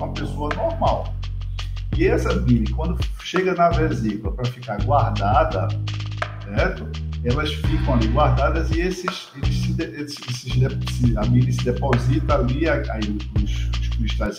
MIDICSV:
0, 0, Header, 1, 3, 480
1, 0, Start_track
1, 0, Tempo, 714286
1, 1298, Time_signature, 4, 2, 24, 8
1, 9583, End_track
2, 0, Start_track
2, 0, Title_t, "Upright bass"
2, 0, Program_c, 0, 32
2, 0, Note_on_c, 0, 30, 91
2, 1262, Note_off_c, 0, 30, 0
2, 1295, Note_on_c, 0, 35, 84
2, 1981, Note_off_c, 0, 35, 0
2, 2495, Note_on_c, 0, 35, 92
2, 2692, Note_off_c, 0, 35, 0
2, 3217, Note_on_c, 0, 32, 93
2, 3662, Note_off_c, 0, 32, 0
2, 3699, Note_on_c, 0, 32, 90
2, 4411, Note_off_c, 0, 32, 0
2, 4416, Note_on_c, 0, 39, 92
2, 5101, Note_off_c, 0, 39, 0
2, 5135, Note_on_c, 0, 35, 91
2, 5821, Note_off_c, 0, 35, 0
2, 6336, Note_on_c, 0, 35, 100
2, 6532, Note_off_c, 0, 35, 0
2, 7056, Note_on_c, 0, 35, 88
2, 7501, Note_off_c, 0, 35, 0
2, 7537, Note_on_c, 0, 35, 90
2, 8942, Note_off_c, 0, 35, 0
2, 8977, Note_on_c, 0, 34, 96
2, 9583, Note_off_c, 0, 34, 0
2, 9583, End_track
3, 0, Start_track
3, 0, Title_t, "Drums"
3, 106, Note_on_c, 9, 82, 68
3, 173, Note_off_c, 9, 82, 0
3, 342, Note_on_c, 9, 26, 68
3, 347, Note_on_c, 9, 82, 41
3, 409, Note_off_c, 9, 26, 0
3, 414, Note_off_c, 9, 82, 0
3, 465, Note_on_c, 9, 82, 28
3, 532, Note_off_c, 9, 82, 0
3, 576, Note_on_c, 9, 36, 92
3, 583, Note_on_c, 9, 82, 70
3, 643, Note_off_c, 9, 36, 0
3, 650, Note_off_c, 9, 82, 0
3, 703, Note_on_c, 9, 82, 30
3, 770, Note_off_c, 9, 82, 0
3, 826, Note_on_c, 9, 82, 43
3, 893, Note_off_c, 9, 82, 0
3, 945, Note_on_c, 9, 82, 27
3, 1013, Note_off_c, 9, 82, 0
3, 1065, Note_on_c, 9, 82, 70
3, 1132, Note_off_c, 9, 82, 0
3, 1184, Note_on_c, 9, 82, 30
3, 1251, Note_off_c, 9, 82, 0
3, 1295, Note_on_c, 9, 36, 105
3, 1302, Note_on_c, 9, 82, 36
3, 1362, Note_off_c, 9, 36, 0
3, 1369, Note_off_c, 9, 82, 0
3, 1544, Note_on_c, 9, 82, 73
3, 1611, Note_off_c, 9, 82, 0
3, 1666, Note_on_c, 9, 82, 32
3, 1733, Note_off_c, 9, 82, 0
3, 1785, Note_on_c, 9, 82, 43
3, 1852, Note_off_c, 9, 82, 0
3, 1907, Note_on_c, 9, 82, 28
3, 1974, Note_off_c, 9, 82, 0
3, 2016, Note_on_c, 9, 36, 95
3, 2027, Note_on_c, 9, 82, 74
3, 2083, Note_off_c, 9, 36, 0
3, 2094, Note_off_c, 9, 82, 0
3, 2145, Note_on_c, 9, 82, 30
3, 2213, Note_off_c, 9, 82, 0
3, 2258, Note_on_c, 9, 26, 67
3, 2263, Note_on_c, 9, 82, 40
3, 2326, Note_off_c, 9, 26, 0
3, 2331, Note_off_c, 9, 82, 0
3, 2387, Note_on_c, 9, 82, 28
3, 2454, Note_off_c, 9, 82, 0
3, 2495, Note_on_c, 9, 36, 92
3, 2506, Note_on_c, 9, 82, 71
3, 2562, Note_off_c, 9, 36, 0
3, 2573, Note_off_c, 9, 82, 0
3, 2625, Note_on_c, 9, 82, 28
3, 2692, Note_off_c, 9, 82, 0
3, 2746, Note_on_c, 9, 82, 39
3, 2813, Note_off_c, 9, 82, 0
3, 2856, Note_on_c, 9, 36, 58
3, 2923, Note_off_c, 9, 36, 0
3, 2986, Note_on_c, 9, 82, 68
3, 3053, Note_off_c, 9, 82, 0
3, 3105, Note_on_c, 9, 82, 31
3, 3173, Note_off_c, 9, 82, 0
3, 3224, Note_on_c, 9, 82, 40
3, 3292, Note_off_c, 9, 82, 0
3, 3347, Note_on_c, 9, 82, 25
3, 3414, Note_off_c, 9, 82, 0
3, 3466, Note_on_c, 9, 82, 75
3, 3533, Note_off_c, 9, 82, 0
3, 3576, Note_on_c, 9, 36, 90
3, 3585, Note_on_c, 9, 82, 32
3, 3643, Note_off_c, 9, 36, 0
3, 3653, Note_off_c, 9, 82, 0
3, 3705, Note_on_c, 9, 82, 44
3, 3772, Note_off_c, 9, 82, 0
3, 3826, Note_on_c, 9, 82, 29
3, 3893, Note_off_c, 9, 82, 0
3, 3947, Note_on_c, 9, 82, 64
3, 3986, Note_off_c, 9, 82, 0
3, 3986, Note_on_c, 9, 82, 53
3, 4027, Note_off_c, 9, 82, 0
3, 4027, Note_on_c, 9, 82, 45
3, 4066, Note_off_c, 9, 82, 0
3, 4066, Note_on_c, 9, 82, 38
3, 4106, Note_off_c, 9, 82, 0
3, 4106, Note_on_c, 9, 82, 27
3, 4145, Note_off_c, 9, 82, 0
3, 4145, Note_on_c, 9, 82, 23
3, 4180, Note_on_c, 9, 26, 76
3, 4185, Note_off_c, 9, 82, 0
3, 4185, Note_on_c, 9, 82, 42
3, 4247, Note_off_c, 9, 26, 0
3, 4252, Note_off_c, 9, 82, 0
3, 4304, Note_on_c, 9, 82, 27
3, 4371, Note_off_c, 9, 82, 0
3, 4416, Note_on_c, 9, 36, 86
3, 4424, Note_on_c, 9, 82, 74
3, 4483, Note_off_c, 9, 36, 0
3, 4491, Note_off_c, 9, 82, 0
3, 4543, Note_on_c, 9, 82, 31
3, 4610, Note_off_c, 9, 82, 0
3, 4663, Note_on_c, 9, 82, 45
3, 4730, Note_off_c, 9, 82, 0
3, 4786, Note_on_c, 9, 82, 29
3, 4853, Note_off_c, 9, 82, 0
3, 4895, Note_on_c, 9, 36, 56
3, 4905, Note_on_c, 9, 82, 71
3, 4963, Note_off_c, 9, 36, 0
3, 4972, Note_off_c, 9, 82, 0
3, 5135, Note_on_c, 9, 36, 121
3, 5142, Note_on_c, 9, 49, 95
3, 5147, Note_on_c, 9, 82, 42
3, 5202, Note_off_c, 9, 36, 0
3, 5209, Note_off_c, 9, 49, 0
3, 5214, Note_off_c, 9, 82, 0
3, 5264, Note_on_c, 9, 82, 22
3, 5331, Note_off_c, 9, 82, 0
3, 5384, Note_on_c, 9, 82, 77
3, 5451, Note_off_c, 9, 82, 0
3, 5504, Note_on_c, 9, 82, 32
3, 5571, Note_off_c, 9, 82, 0
3, 5625, Note_on_c, 9, 82, 46
3, 5692, Note_off_c, 9, 82, 0
3, 5744, Note_on_c, 9, 82, 22
3, 5811, Note_off_c, 9, 82, 0
3, 5856, Note_on_c, 9, 36, 104
3, 5862, Note_on_c, 9, 82, 76
3, 5923, Note_off_c, 9, 36, 0
3, 5929, Note_off_c, 9, 82, 0
3, 5986, Note_on_c, 9, 82, 31
3, 6053, Note_off_c, 9, 82, 0
3, 6100, Note_on_c, 9, 26, 81
3, 6105, Note_on_c, 9, 82, 45
3, 6167, Note_off_c, 9, 26, 0
3, 6172, Note_off_c, 9, 82, 0
3, 6225, Note_on_c, 9, 82, 23
3, 6293, Note_off_c, 9, 82, 0
3, 6337, Note_on_c, 9, 36, 90
3, 6344, Note_on_c, 9, 82, 78
3, 6404, Note_off_c, 9, 36, 0
3, 6411, Note_off_c, 9, 82, 0
3, 6467, Note_on_c, 9, 82, 34
3, 6534, Note_off_c, 9, 82, 0
3, 6587, Note_on_c, 9, 82, 48
3, 6654, Note_off_c, 9, 82, 0
3, 6707, Note_on_c, 9, 82, 10
3, 6774, Note_off_c, 9, 82, 0
3, 6789, Note_on_c, 9, 82, 13
3, 6827, Note_off_c, 9, 82, 0
3, 6827, Note_on_c, 9, 82, 32
3, 6866, Note_off_c, 9, 82, 0
3, 6866, Note_on_c, 9, 82, 45
3, 6904, Note_off_c, 9, 82, 0
3, 6904, Note_on_c, 9, 82, 58
3, 6945, Note_off_c, 9, 82, 0
3, 6945, Note_on_c, 9, 82, 31
3, 7012, Note_off_c, 9, 82, 0
3, 7065, Note_on_c, 9, 82, 44
3, 7132, Note_off_c, 9, 82, 0
3, 7184, Note_on_c, 9, 82, 22
3, 7251, Note_off_c, 9, 82, 0
3, 7264, Note_on_c, 9, 82, 17
3, 7303, Note_off_c, 9, 82, 0
3, 7303, Note_on_c, 9, 82, 82
3, 7344, Note_off_c, 9, 82, 0
3, 7344, Note_on_c, 9, 82, 15
3, 7411, Note_off_c, 9, 82, 0
3, 7418, Note_on_c, 9, 36, 100
3, 7424, Note_on_c, 9, 82, 36
3, 7485, Note_off_c, 9, 36, 0
3, 7491, Note_off_c, 9, 82, 0
3, 7545, Note_on_c, 9, 82, 46
3, 7612, Note_off_c, 9, 82, 0
3, 7665, Note_on_c, 9, 82, 24
3, 7732, Note_off_c, 9, 82, 0
3, 7783, Note_on_c, 9, 82, 77
3, 7850, Note_off_c, 9, 82, 0
3, 7902, Note_on_c, 9, 82, 34
3, 7969, Note_off_c, 9, 82, 0
3, 8016, Note_on_c, 9, 26, 76
3, 8021, Note_on_c, 9, 82, 45
3, 8083, Note_off_c, 9, 26, 0
3, 8088, Note_off_c, 9, 82, 0
3, 8142, Note_on_c, 9, 82, 25
3, 8209, Note_off_c, 9, 82, 0
3, 8257, Note_on_c, 9, 36, 101
3, 8263, Note_on_c, 9, 82, 82
3, 8325, Note_off_c, 9, 36, 0
3, 8331, Note_off_c, 9, 82, 0
3, 8386, Note_on_c, 9, 82, 33
3, 8453, Note_off_c, 9, 82, 0
3, 8505, Note_on_c, 9, 82, 50
3, 8572, Note_off_c, 9, 82, 0
3, 8628, Note_on_c, 9, 82, 22
3, 8695, Note_off_c, 9, 82, 0
3, 8748, Note_on_c, 9, 82, 75
3, 8815, Note_off_c, 9, 82, 0
3, 8868, Note_on_c, 9, 82, 34
3, 8935, Note_off_c, 9, 82, 0
3, 8976, Note_on_c, 9, 36, 116
3, 8989, Note_on_c, 9, 82, 43
3, 9044, Note_off_c, 9, 36, 0
3, 9056, Note_off_c, 9, 82, 0
3, 9107, Note_on_c, 9, 82, 22
3, 9174, Note_off_c, 9, 82, 0
3, 9228, Note_on_c, 9, 82, 82
3, 9295, Note_off_c, 9, 82, 0
3, 9347, Note_on_c, 9, 82, 38
3, 9415, Note_off_c, 9, 82, 0
3, 9469, Note_on_c, 9, 82, 49
3, 9536, Note_off_c, 9, 82, 0
3, 9583, End_track
0, 0, End_of_file